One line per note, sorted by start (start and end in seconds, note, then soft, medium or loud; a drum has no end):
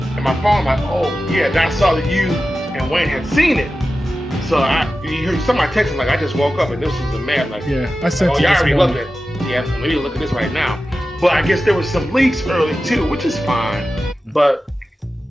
0.00 0.24 C2 medium
0.00 0.27 A3 medium
0.00 0.27 E4 medium
0.00 0.24 A4 medium
0.00 closed hi-hat medium
0.05 0.26 G3 soft
0.27 0.49 E2 medium
0.27 0.52 C3 medium
0.27 0.53 G3 medium
0.27 0.52 A3 medium
0.27 0.50 E4 medium
0.27 0.53 G4 medium
0.27 snare loud
0.27 clap loud
0.27 closed hi-hat medium
0.51 0.74 C2 medium
0.51 0.78 G3 soft
0.51 0.78 A3 medium
0.51 0.77 E4 medium
0.51 0.77 A4 medium
0.51 kick medium
0.51 closed hi-hat medium
0.77 0.99 G1 loud
0.77 1.03 G2 medium
0.77 1.03 D3 medium
0.77 1.03 F#3 medium
0.77 1.03 B3 medium
0.77 1.01 D4 loud
0.77 1.03 D5 loud
0.77 kick loud
0.77 closed hi-hat medium
1.02 1.28 F#3 soft
1.02 1.28 B3 soft
1.02 1.28 D4 medium
1.02 1.55 G4 medium
1.02 1.50 B4 medium
1.02 closed hi-hat medium
1.16 1.37 G1 loud
1.27 1.53 G2 medium
1.27 1.53 D3 medium
1.27 1.54 F#3 medium
1.27 1.53 B3 medium
1.27 1.52 D4 medium
1.27 snare loud
1.27 clap medium
1.27 closed hi-hat medium
1.52 1.75 G1 medium
1.52 1.79 B3 soft
1.52 1.78 D4 medium
1.52 1.77 A4 medium
1.52 1.78 A4 medium
1.52 kick medium
1.52 closed hi-hat medium
1.56 1.78 F#3 soft
1.77 2.00 B1 loud
1.77 2.04 D3 medium
1.77 2.04 F#3 medium
1.77 2.04 B3 medium
1.77 2.30 B4 loud
1.77 2.26 B4 medium
1.77 kick medium
1.77 closed hi-hat medium
1.82 2.02 D4 medium
2.03 2.47 B1 medium
2.03 2.29 F#3 soft
2.03 2.29 B3 soft
2.03 2.29 D4 medium
2.03 kick medium
2.03 closed hi-hat medium
2.29 2.54 G2 medium
2.29 2.55 D3 medium
2.29 2.55 F#3 medium
2.29 2.55 B3 medium
2.29 2.53 D4 medium
2.29 2.55 A4 medium
2.29 2.64 D5 loud
2.29 snare loud
2.29 clap loud
2.29 closed hi-hat medium
2.54 2.80 F#3 soft
2.54 2.81 B3 soft
2.54 2.80 D4 medium
2.54 2.80 G4 medium
2.54 closed hi-hat medium
2.80 3.01 D2 loud
2.80 3.05 D3 medium
2.80 3.06 A3 medium
2.80 3.05 C4 medium
2.80 3.03 F#4 medium
2.80 3.05 C5 loud
2.80 kick loud
2.80 closed hi-hat medium
3.05 3.30 A3 soft
3.05 3.31 C4 medium
3.05 3.30 F#4 medium
3.05 3.53 A4 medium
3.05 kick medium
3.05 closed hi-hat medium
3.17 3.39 D2 loud
3.30 3.56 D3 medium
3.30 3.56 A3 medium
3.30 3.56 C4 medium
3.30 3.54 F#4 loud
3.30 snare loud
3.30 clap medium
3.30 closed hi-hat medium
3.55 3.77 D2 medium
3.55 3.81 A3 soft
3.55 3.82 C4 medium
3.55 3.81 F#4 medium
3.55 3.81 G4 medium
3.55 kick medium
3.55 closed hi-hat medium
3.81 4.03 C2 medium
3.81 4.06 D3 medium
3.81 4.07 A3 medium
3.81 4.07 C4 medium
3.81 4.32 F#4 medium
3.81 4.05 F#4 medium
3.81 kick medium
3.81 closed hi-hat medium
4.06 4.28 D2 medium
4.06 4.32 A3 soft
4.06 4.33 C4 medium
4.06 4.32 F#4 medium
4.06 clap medium
4.06 closed hi-hat medium
4.31 4.53 F#2 medium
4.31 4.57 D3 medium
4.31 4.58 A3 medium
4.31 4.58 C4 medium
4.31 4.56 F#4 medium
4.31 4.57 G4 medium
4.31 snare medium
4.31 clap loud
4.56 4.78 D2 medium
4.56 4.84 A3 soft
4.56 4.83 C4 soft
4.56 4.82 F#4 medium
4.56 4.82 A4 medium
4.56 snare medium
4.70 snare medium
4.82 5.15 G1 medium
4.82 4.89 F#4 medium
4.82 5.07 D5 medium
4.82 kick medium
4.82 closed hi-hat medium
5.07 5.32 F#4 medium
5.07 5.55 B4 medium
5.07 closed hi-hat medium
5.20 5.52 A1 medium
5.33 5.85 G4 medium
5.33 snare medium
5.33 closed hi-hat medium
5.58 5.91 B1 medium
5.58 5.84 A4 medium
5.58 closed hi-hat medium
5.82 6.09 B4 medium
5.82 6.31 B4 medium
5.82 kick medium
5.82 closed hi-hat medium
6.09 6.31 G1 medium
6.09 6.56 F#4 medium
6.09 kick medium
6.09 closed hi-hat medium
6.34 6.56 G1 medium
6.34 6.60 A4 medium
6.34 snare loud
6.34 closed hi-hat medium
6.60 6.82 B1 medium
6.60 6.85 G4 medium
6.60 closed hi-hat medium
6.85 7.18 C2 medium
6.85 6.92 G4 medium
6.85 7.11 C5 medium
6.85 kick medium
6.85 closed hi-hat medium
6.92 6.98 F#4 medium
6.99 7.37 G4 medium
7.11 7.62 A4 medium
7.11 closed hi-hat medium
7.24 7.56 G1 medium
7.35 7.42 A4 medium
7.35 snare loud
7.35 closed hi-hat medium
7.60 7.94 G1 medium
7.60 7.87 G4 medium
7.60 7.84 A4 medium
7.60 closed hi-hat medium
7.85 8.10 A4 medium
7.85 8.35 A4 medium
7.85 kick medium
7.85 closed hi-hat medium
8.11 8.34 C2 medium
8.11 8.59 C5 medium
8.11 kick medium
8.11 closed hi-hat medium
8.38 8.65 E2 medium
8.38 8.63 G4 medium
8.38 snare medium
8.38 closed hi-hat medium
8.63 8.85 C2 medium
8.63 8.89 A4 medium
8.63 kick medium
8.63 closed hi-hat medium
8.88 9.39 F#4 medium
8.88 9.14 D5 medium
8.88 kick medium
8.88 closed hi-hat medium
9.14 9.62 B4 medium
9.14 closed hi-hat medium
9.27 9.60 A1 medium
9.39 9.92 G4 medium
9.39 snare loud
9.39 closed hi-hat medium
9.65 9.98 B1 medium
9.65 9.90 A4 medium
9.65 closed hi-hat medium
9.90 10.38 B4 medium
9.90 10.17 B4 loud
9.90 kick medium
9.90 closed hi-hat medium
10.16 10.38 G1 medium
10.16 10.64 F#4 medium
10.16 kick medium
10.16 closed hi-hat medium
10.41 10.63 G1 medium
10.41 10.67 A4 medium
10.41 snare medium
10.41 closed hi-hat medium
10.67 10.89 B1 medium
10.67 10.92 G4 medium
10.67 closed hi-hat medium
10.92 11.25 D2 medium
10.92 11.45 F#4 medium
10.92 11.17 C5 medium
10.92 kick medium
10.92 closed hi-hat medium
11.17 11.65 A4 medium
11.17 closed hi-hat medium
11.31 11.63 A1 medium
11.43 11.94 A4 medium
11.43 snare loud
11.43 closed hi-hat medium
11.68 12.01 A1 medium
11.68 11.94 G4 medium
11.68 closed hi-hat medium
11.94 12.42 F#4 medium
11.94 12.01 B4 medium
11.94 kick medium
11.94 snare soft
12.19 12.41 D2 medium
12.19 12.70 A4 medium
12.19 snare medium
12.45 12.67 F#2 medium
12.45 12.70 F#4 medium
12.45 snare medium
12.58 snare medium
12.70 12.92 D2 medium
12.70 12.95 E4 medium
12.70 12.95 C5 medium
12.70 snare medium
12.84 snare medium
12.95 13.28 G1 medium
12.95 13.21 G2 medium
12.95 13.22 D3 medium
12.95 13.22 F#3 medium
12.95 13.21 B3 medium
12.95 13.19 D4 medium
12.95 13.22 B4 medium
12.95 13.21 D5 medium
12.95 kick medium
12.95 closed hi-hat medium
13.21 13.46 F#3 soft
13.21 13.47 B3 soft
13.21 13.46 D4 soft
13.21 13.72 B4 medium
13.21 13.71 D5 medium
13.21 closed hi-hat medium
13.34 13.67 A1 medium
13.46 13.72 D3 soft
13.46 13.73 F#3 soft
13.46 13.73 B3 medium
13.46 13.71 D4 medium
13.46 snare medium
13.46 closed hi-hat medium
13.72 14.05 B1 medium
13.72 13.97 F#3 soft
13.72 13.98 B3 soft
13.72 13.98 D4 soft
13.72 13.97 A4 medium
13.72 13.96 D5 medium
13.72 closed hi-hat medium
13.97 14.13 G2 medium
13.97 14.13 D3 medium
13.97 14.13 F#3 medium
13.97 14.13 B3 medium
13.97 14.13 D4 medium
13.97 14.13 B4 medium
13.97 kick medium
13.97 closed hi-hat medium